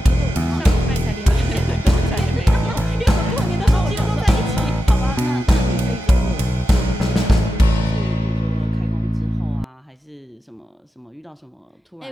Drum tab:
CC |----------------|----------------|----------------|--x-------------|
RD |x-x-x-x-x-x-x-x-|x-x-x-x-x-x-x-x-|x-x-x-x-x-x-x---|----------------|
SD |----o-------o-o-|----o-------o---|----o-------o-oo|o---------------|
BD |o---o---o---o---|o---o---o---o---|o---o---o---o---|o-o-------------|